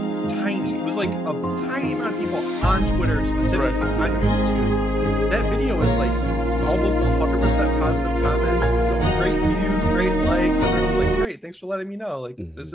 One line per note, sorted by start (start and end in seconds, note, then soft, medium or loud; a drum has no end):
0.00 2.63 F3 medium
0.00 2.63 C4 medium
0.00 1.42 D#4 soft
0.00 2.63 D#4 medium
0.00 2.62 G#4 medium
0.00 1.78 F5 medium
0.00 1.80 D#6 soft
0.00 reverse cymbal soft
0.23 0.32 F2 soft
0.23 0.31 D#3 soft
0.23 0.47 G#3 soft
0.63 0.71 F2 soft
0.63 0.71 F3 soft
0.63 0.87 D#4 soft
1.03 1.11 F2 soft
1.03 1.27 F3 medium
1.03 1.40 G#3 soft
1.42 1.50 F2 soft
1.42 1.51 F3 soft
1.42 1.67 D#4 soft
1.42 2.59 F4 medium
1.42 2.59 F4 soft
1.42 2.59 C6 soft
1.83 1.91 F2 soft
1.83 1.91 D#3 soft
1.83 2.07 D#4 soft
2.23 2.31 F2 soft
2.23 2.32 F3 soft
2.23 2.47 D#4 soft
2.63 5.84 G#1 medium
2.63 2.72 G#1 medium
2.63 6.59 D#3 soft
2.63 2.87 G#3 medium
2.63 5.79 G#3 medium
2.63 4.20 D#4 medium
2.63 5.79 D#4 soft
2.63 5.79 D#4 medium
2.63 5.79 G#4 medium
2.63 5.79 C5 medium
2.63 3.00 D#5 medium
2.63 3.00 G#5 medium
2.63 3.00 C6 medium
2.63 impact medium
3.03 3.12 G#1 soft
3.03 3.27 C4 medium
3.03 3.12 D#5 soft
3.03 3.11 G#5 soft
3.43 3.52 G#1 soft
3.43 3.67 C4 medium
3.43 3.52 C5 soft
3.43 3.52 D#5 soft
3.81 3.91 G#1 soft
3.81 4.07 G#4 medium
3.81 3.93 D#5 soft
3.81 3.92 G#5 soft
3.81 6.18 F6 soft
4.22 4.31 G#1 medium
4.22 4.47 G#3 medium
4.22 4.99 C4 medium
4.22 5.82 G#4 medium
4.22 4.61 D#5 medium
4.22 4.61 G#5 medium
4.22 4.60 C6 medium
4.63 4.71 G#1 soft
4.63 4.87 G#4 medium
4.63 4.72 D#5 soft
4.63 4.72 G#5 soft
5.02 5.11 G#1 soft
5.02 5.42 C#4 soft
5.02 5.27 G#4 soft
5.02 5.12 C5 soft
5.02 5.12 D#5 soft
5.42 5.50 G#1 soft
5.42 5.83 C4 soft
5.42 5.67 G#4 medium
5.42 5.51 D#5 soft
5.42 5.52 G#5 soft
5.82 5.90 A#1 medium
5.82 9.03 A#1 medium
5.82 9.02 F3 medium
5.82 6.06 A#3 medium
5.82 11.25 A#3 medium
5.82 11.25 A#3 soft
5.82 6.23 A#3 medium
5.82 7.39 F4 medium
5.82 11.25 A#4 medium
5.82 6.20 C#5 medium
5.82 9.03 F5 medium
5.82 6.20 F5 medium
5.82 6.20 A#5 medium
6.22 6.30 A#1 soft
6.22 6.62 C#4 medium
6.22 6.47 C#4 medium
6.22 6.32 C#5 soft
6.22 6.31 F5 soft
6.61 6.70 A#1 soft
6.61 9.02 C#3 medium
6.61 6.87 C#4 medium
6.61 7.02 D#4 medium
6.61 6.70 A#4 soft
6.61 6.69 C#5 soft
6.61 6.70 C#5 soft
7.01 7.11 A#1 soft
7.01 8.20 C#4 medium
7.01 7.27 A#4 medium
7.01 7.09 C#5 soft
7.01 7.10 F5 soft
7.41 7.50 A#1 medium
7.41 7.67 A#3 medium
7.41 7.82 D#4 medium
7.41 7.81 D#4 medium
7.41 7.79 C#5 soft
7.41 7.79 F5 medium
7.41 7.79 A#5 medium
7.82 7.91 A#1 soft
7.82 9.00 F4 medium
7.82 9.03 F4 medium
7.82 8.07 A#4 medium
7.82 7.91 C#5 soft
7.82 7.90 F5 soft
8.22 8.31 A#1 soft
8.22 8.62 C3 medium
8.22 8.30 A#4 soft
8.22 8.47 A#4 medium
8.22 8.30 C#5 soft
8.61 8.71 A#1 soft
8.61 9.03 A#3 medium
8.61 8.87 A#4 medium
8.61 8.70 C#5 medium
8.61 8.70 F5 soft
8.61 10.98 G#5 soft
8.61 10.98 G#6 soft
9.01 11.25 D#1 medium
9.01 9.11 D#2 medium
9.01 9.26 D#3 medium
9.01 11.25 F#3 medium
9.01 9.42 F#3 medium
9.01 10.59 D#4 medium
9.01 9.40 D#5 medium
9.01 11.25 D#5 medium
9.01 9.40 F#5 medium
9.01 9.40 A#5 medium
9.42 9.52 D#2 soft
9.42 9.66 F#3 medium
9.42 9.83 G#3 medium
9.42 9.50 D#5 soft
9.42 9.50 F#5 soft
9.82 9.91 D#2 soft
9.82 10.06 F#3 medium
9.82 10.23 A#3 medium
9.82 9.91 A#4 soft
9.82 9.90 D#5 medium
9.82 9.91 D#5 soft
10.23 10.31 D#2 soft
10.23 10.63 C4 medium
10.23 10.47 D#4 medium
10.23 10.32 D#5 soft
10.23 10.31 F#5 soft
10.62 10.71 D#2 medium
10.62 10.87 D#3 medium
10.62 11.03 A#3 medium
10.62 11.25 F#4 medium
10.62 10.99 D#5 medium
10.62 11.00 F#5 medium
10.62 11.00 A#5 medium
11.02 11.10 D#2 medium
11.02 11.25 G#3 medium
11.02 11.25 D#4 medium
11.02 11.11 D#5 medium
11.02 11.11 F#5 medium